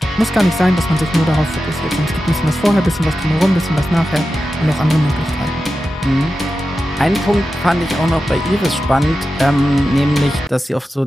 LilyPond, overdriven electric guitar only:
\new Staff \with { instrumentName = "Overdriven electric guitar" } { \clef bass \time 4/4 \key fis \mixolydian \tempo 4 = 160 fis8 ais8 ais8 fis8 cis'8 fis'8 ais8 e,8 | e,8 b,8 gis8 e8 b8 gis'8 gis8 b8 | fis,8 cis8 ais8 fis8 cis'8 fis'8 ais8 e,8 | e,8 b,8 gis8 e8 b8 gis'8 gis8 b8 |
fis,8 cis8 ais8 fis8 cis'8 fis'8 ais8 e,8 | e,8 b,8 gis8 e8 b8 gis'8 gis8 b8 | fis,8 cis8 ais8 fis8 cis'8 fis'8 ais8 e,8 | }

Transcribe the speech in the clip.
muss gar nicht sein, dass man sich nur darauf fokussiert, sondern es gibt ein bisschen was vorher, ein bisschen was drumherum, ein bisschen was nachher und auch andere Möglichkeiten. Mhm. Ein Punkt fand ich auch noch bei Iris spannend, ähm, nämlich, dass sie auf so